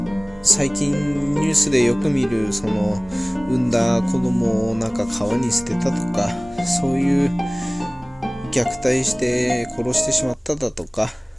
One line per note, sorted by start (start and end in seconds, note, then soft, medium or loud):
0.06 2.64 G2 medium
0.06 0.47 A#4 medium
0.27 1.14 D3 soft
0.49 0.92 G3 soft
0.49 0.91 A4 medium
0.70 2.02 D4 medium
0.93 1.36 G3 soft
0.93 1.34 C5 medium
1.15 1.56 D3 medium
1.36 1.79 G3 soft
1.36 1.78 A#4 medium
1.57 2.00 D3 soft
1.80 2.23 G3 soft
1.80 2.22 A4 medium
2.01 2.66 D3 soft
2.23 2.67 G3 soft
2.23 2.46 G4 medium
2.47 2.67 D4 soft
2.67 4.41 F#2 medium
2.67 3.97 A4 medium
2.91 3.79 F#3 soft
3.11 3.56 C4 soft
3.35 4.46 D4 medium
3.57 4.01 C4 soft
3.80 4.22 F#3 soft
4.02 4.45 C4 soft
4.23 4.44 F#3 soft
4.44 5.25 G2 medium
4.69 5.29 D3 soft
4.90 5.29 A#3 medium
5.10 5.29 D4 soft
5.30 7.78 A#2 medium
5.30 6.10 A#4 medium
5.51 6.76 A#3 soft
5.71 6.36 F3 medium
5.92 6.14 D4 medium
6.14 7.38 F4 medium
6.14 6.53 D5 medium
6.36 6.77 D4 medium
6.57 7.00 F3 medium
6.57 7.37 F5 medium
6.78 7.18 D4 medium
7.01 7.83 F3 medium
7.20 7.61 D4 soft
7.39 7.81 F4 soft
7.39 7.79 G5 medium
7.62 7.82 D4 medium
7.80 10.34 C3 medium
7.80 8.21 A5 medium
8.02 9.30 C4 soft
8.22 9.06 A3 soft
8.22 8.63 G5 medium
8.44 8.86 D#4 medium
8.65 9.92 A4 soft
8.65 9.07 F5 medium
8.87 9.30 D#4 medium
9.07 9.50 A3 medium
9.07 9.49 D#5 medium
9.31 9.72 D#4 medium
9.50 10.34 A3 soft
9.50 9.92 F5 medium
9.73 10.17 D#4 soft
9.94 10.34 A4 medium
9.94 10.34 D#5 medium
10.18 10.34 D#4 soft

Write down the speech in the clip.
最近ニュースでよく見る、その、産んだ子供をなんか川に捨てたとか、そういう虐待して殺してしまっただとか、